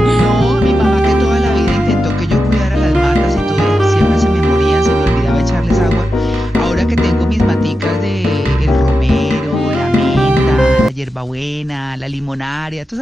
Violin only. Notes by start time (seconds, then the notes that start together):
0.00 G#5
0.41 G5
0.84 G5
1.68 F5
2.74 D#5
2.95 F5
3.37 G5
3.58 G#5
3.79 G5
4.22 G5
9.47 D5
9.54 D#5
9.75 F5
10.17 G5
10.58 C6